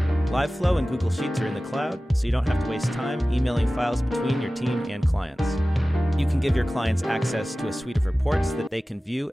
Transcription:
Already playing: fingered electric bass D#2
0.08 electric grand piano D#3 G3 D4 F4
0.27 fingered electric bass A#1, closed hi-hat
0.45 closed hi-hat
0.63 fingered electric bass F2, electric grand piano D#3 A3 C4 F4, kick, closed hi-hat
1.00 fingered electric bass F2, closed hi-hat
1.18 electric grand piano D#3 A3 C4 G4, closed hi-hat
1.37 snare, closed hi-hat
1.73 electric grand piano D#3 A#3 D4 G4, closed hi-hat
1.92 closed hi-hat
2.10 muted fingered electric bass stroke, kick, closed hi-hat
2.29 fingered electric bass C2
2.46 fingered electric bass F2, electric grand piano D#3 A#3 D4 G4, kick, closed hi-hat
2.65 closed hi-hat
2.83 snare, closed hi-hat
3.01 electric grand piano D#3 A#3 D4 F4
3.20 fingered electric bass C2, closed hi-hat
3.38 closed hi-hat
3.55 fingered electric bass A#1, electric grand piano D3 A#3 C4 A4, kick, closed hi-hat
3.93 fingered electric bass A#1, closed hi-hat
4.10 electric grand piano D3 A#3 C4 A#4, closed hi-hat
4.30 snare, closed hi-hat
4.65 electric grand piano D3 A#3 C4 A#4, snare, closed hi-hat
4.85 closed hi-hat
5.03 fingered electric bass D#2, kick, closed hi-hat
5.38 electric grand piano D#3 G3 D4 G4, kick, closed hi-hat
5.58 fingered electric bass D#2, closed hi-hat
5.76 snare, closed hi-hat
5.93 electric grand piano D#3 G3 D4 F4
6.13 closed hi-hat
6.31 closed hi-hat
6.48 fingered electric bass F2, electric grand piano D#3 A3 C4 F4, kick, closed hi-hat
6.85 fingered electric bass F2, closed hi-hat
7.03 electric grand piano D#3 A3 C4 G4, closed hi-hat
7.22 snare, closed hi-hat
7.58 electric grand piano D#3 A#3 D4 G4, closed hi-hat
7.77 closed hi-hat
7.95 muted fingered electric bass stroke, kick, closed hi-hat
8.14 fingered electric bass C2
8.31 fingered electric bass F2, electric grand piano D#3 A#3 D4 G4, kick, closed hi-hat
8.50 closed hi-hat

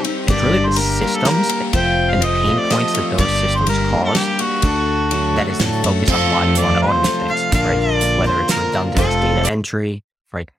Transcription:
Already playing: clean electric guitar G3
0.04 twelve-string acoustic guitar C4 D#4 G4, ride
0.28 fingered electric bass G1, twelve-string acoustic guitar G2 D3 G3 A#3 D4 G4, harmonica D5, kick, ride
0.67 harmonica C5
0.76 twelve-string acoustic guitar G3 A#3 D4, harmonica A#4, ride
0.81 twelve-string acoustic guitar G4
1.01 twelve-string acoustic guitar G3 A#3 D4 G4
1.15 harmonica A4
1.25 twelve-string acoustic guitar G3 A#3 D4 G4, harmonica A#4, snare, ride
1.49 clean electric guitar A#3, ride
1.73 fingered electric bass F1, twelve-string acoustic guitar F3 A3 C4 F4 G4, harmonica G5, kick, ride
2.10 harmonica F5
2.22 clean electric guitar F3, twelve-string acoustic guitar A3 C4 F4 G4, harmonica D#5, ride
2.45 clean electric guitar A3, twelve-string acoustic guitar C4 F4 G4
2.59 harmonica D5
2.70 clean electric guitar F3, twelve-string acoustic guitar A3 C4 F4 G4, harmonica D#5, snare, ride
2.94 clean electric guitar A3, twelve-string acoustic guitar C4 F4 G4, ride
3.18 fingered electric bass G1, twelve-string acoustic guitar G2 D3 G3 A#3 D4 G4, harmonica D5, kick, ride
3.56 harmonica C5
3.67 twelve-string acoustic guitar G3 A#3 D4 G4, harmonica A#4, ride
3.91 clean electric guitar A#3
4.04 harmonica A4
4.15 twelve-string acoustic guitar G3 A#3 D4 G4, harmonica G4, snare, ride
4.39 twelve-string acoustic guitar G3 A#3 D4 G4, harmonica F#4, ride
4.62 fingered electric bass D2, twelve-string acoustic guitar D3 A3 D4 F#4 A4, kick, ride
5.11 clean electric guitar F#3, twelve-string acoustic guitar A3 D4 F#4 A4, ride
5.35 clean electric guitar A3, twelve-string acoustic guitar D4 F#4 A4
5.59 fingered electric bass A2, clean electric guitar F#3, twelve-string acoustic guitar A3 D4 F#4 A4, snare, ride
5.83 fingered electric bass F#2, clean electric guitar A3, twelve-string acoustic guitar F#4 A4, ride
5.87 twelve-string acoustic guitar D4
6.07 clean electric guitar F2 C3 A3, fingered electric bass F2, twelve-string acoustic guitar F3 C4 F4 A4, kick, crash
6.11 harmonica A4
6.55 twelve-string acoustic guitar F3 C4 F4 A4, harmonica D5, closed hi-hat
6.82 harmonica C5
7.04 twelve-string acoustic guitar F3 C4 F4 A4, snare, closed hi-hat
7.28 twelve-string acoustic guitar C4 F4 A4, harmonica F5
7.52 fingered electric bass A#1, twelve-string acoustic guitar A#2 D3 F3 A#3 D4 A#4, clean electric guitar F4, harmonica F5, kick, closed hi-hat
7.79 harmonica D5
8.00 twelve-string acoustic guitar F3 A#3 D4 A#4, closed hi-hat
8.24 twelve-string acoustic guitar F3 A#3 D4 A#4, harmonica C5
8.48 twelve-string acoustic guitar F3 A#3 D4 A#4, harmonica A#4, snare, closed hi-hat
8.72 twelve-string acoustic guitar F3 A#3 D4 A#4
8.95 fingered electric bass F1, clean electric guitar F2 C3 A3, twelve-string acoustic guitar F3 C4 F4 A4, grand piano F4 A4 C5, harmonica A4, kick, closed hi-hat
9.43 twelve-string acoustic guitar F3 C4 F4, harmonica D5, closed hi-hat

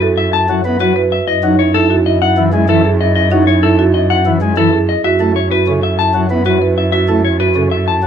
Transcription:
Already playing: cello F#2
0.02 french horn E4, marimba A4
0.17 french horn E4, clean electric guitar E5
0.33 french horn E4, clean electric guitar A5
0.49 pipe organ F#3, french horn E4
0.65 pipe organ B3, french horn E4
0.80 pipe organ F#3, french horn E4, marimba F#4, clean electric guitar B4
0.96 french horn E4, marimba B4
1.12 clean electric guitar E5
1.28 cello F#2, french horn E4, clean electric guitar D#5
1.43 pipe organ F#3, marimba D#4, french horn E4
1.59 french horn E4, clean electric guitar C#5
1.74 marimba E4, french horn E4, clean electric guitar A4
1.90 french horn E4, marimba F#4
2.06 french horn E4, clean electric guitar D#5
2.22 french horn E4, clean electric guitar F#5
2.38 pipe organ E3, french horn E4
2.53 pipe organ G#3, french horn E4
2.69 pipe organ E3, marimba E4, french horn E4, clean electric guitar A4
2.85 french horn E4, marimba G#4
3.01 french horn E4, clean electric guitar D#5
3.16 french horn E4, clean electric guitar D#5
3.31 pipe organ F#3, marimba D#4, french horn E4
3.47 french horn E4, clean electric guitar C#5
3.63 marimba E4, french horn E4, clean electric guitar A4
3.79 french horn E4, marimba F#4
3.94 french horn E4, clean electric guitar D#5
4.10 french horn E4, clean electric guitar F#5
4.26 pipe organ E3, french horn E4
4.42 pipe organ G#3, french horn E4
4.57 pipe organ E3, french horn E4, marimba E4, clean electric guitar A4
4.73 french horn E4, marimba G#4
4.89 clean electric guitar D#5
5.04 cello F#2, french horn E4, marimba F#4, clean electric guitar E5
5.20 pipe organ A3, marimba E4, french horn E4
5.36 french horn E4, clean electric guitar C#5
5.51 french horn E4, marimba F#4, clean electric guitar B4
5.67 pipe organ C#3, french horn E4, marimba A4
5.83 french horn E4, clean electric guitar E5
5.99 french horn E4, clean electric guitar A5
6.14 pipe organ F#3, french horn E4
6.30 pipe organ B3, french horn E4
6.46 pipe organ F#3, french horn E4, marimba F#4, clean electric guitar B4
6.62 french horn E4, marimba B4
6.77 french horn E4, clean electric guitar E5
6.92 french horn E4, marimba F#4, clean electric guitar E5
7.09 pipe organ A3, marimba E4, french horn E4
7.24 french horn E4, clean electric guitar C#5
7.40 french horn E4, marimba F#4, clean electric guitar B4
7.56 pipe organ C#3, french horn E4, marimba A4
7.71 french horn E4, clean electric guitar E5
7.88 french horn E4, clean electric guitar A5
8.03 pipe organ F#3, french horn E4

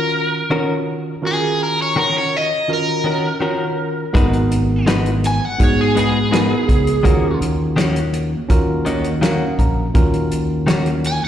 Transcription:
Already playing: tine electric piano D#3 C#4 F4 F#4 A#4, overdriven electric guitar A#4
0.50 tine electric piano D#3 C#4 F4 F#4 A#4, clean electric guitar D#3 C#4 F#4 A#4
1.22 tine electric piano D#3 C#4 F4 F#4 A#4
1.27 overdriven electric guitar G#4
1.63 overdriven electric guitar A#4
1.82 overdriven electric guitar C#5
1.96 clean electric guitar D#3 C#4 F#4 A#4, overdriven electric guitar A#4
2.18 overdriven electric guitar C#5
2.37 overdriven electric guitar D#5
2.68 tine electric piano D#3 C#4 F4 F#4 A#4
2.73 overdriven electric guitar A#4
3.04 clean electric guitar D#3 C#4 F#4 A#4
3.40 clean electric guitar D#3 C#4 F#4 A#4, tine electric piano D#3 C#4 F4 F#4 A#4
4.13 fingered electric bass G#1, clean electric guitar G#3 D#4 F#4 B4, tine electric piano B3 D#4 F#4 A#4, kick, closed hi-hat
4.33 closed hi-hat
4.51 closed hi-hat
4.86 clean electric guitar G#3 D#4 F#4 B4, snare, closed hi-hat
5.06 closed hi-hat
5.24 overdriven electric guitar G#5, closed hi-hat
5.45 overdriven electric guitar F#5
5.58 fingered electric bass G#2, tine electric piano B3 D#4 F#4 G#4, kick, closed hi-hat
5.63 overdriven electric guitar C#5
5.81 overdriven electric guitar G#4
5.95 clean electric guitar G#3 D#4 F#4 B4, overdriven electric guitar G#4, closed hi-hat
6.31 clean electric guitar G#3 D#4 F#4 B4, tine electric piano B3 D#4 F#4 A#4, snare, closed hi-hat
6.69 fingered electric bass C#2, kick, closed hi-hat
6.87 closed hi-hat
7.03 fingered electric bass D#2, clean electric guitar D#3 A#3 C#4 F#4, tine electric piano C#4 F4 F#4 A#4, kick, closed hi-hat
7.41 fingered electric bass D#2, closed hi-hat
7.76 clean electric guitar D#3 A#3 C#4 F#4, snare, closed hi-hat
7.96 closed hi-hat
8.13 closed hi-hat
8.49 fingered electric bass D#2, tine electric piano C#4 F4 F#4 A#4, kick, closed hi-hat
8.85 clean electric guitar D#3 A#3 C#4 F#4, tine electric piano D#5, closed hi-hat
9.04 closed hi-hat
9.21 clean electric guitar D#3 A#3 C#4 F#4, tine electric piano C#4 F#4 A#4 F5 F#5, snare, closed hi-hat
9.59 fingered electric bass A#1, tine electric piano A#5, kick, closed hi-hat
9.94 fingered electric bass D#2, tine electric piano C#4 F4 F#4 A#4, kick, closed hi-hat
10.13 closed hi-hat
10.31 closed hi-hat
10.67 clean electric guitar D#3 A#3 C#4 F#4, snare, closed hi-hat
10.86 closed hi-hat
11.04 overdriven electric guitar G#5, closed hi-hat

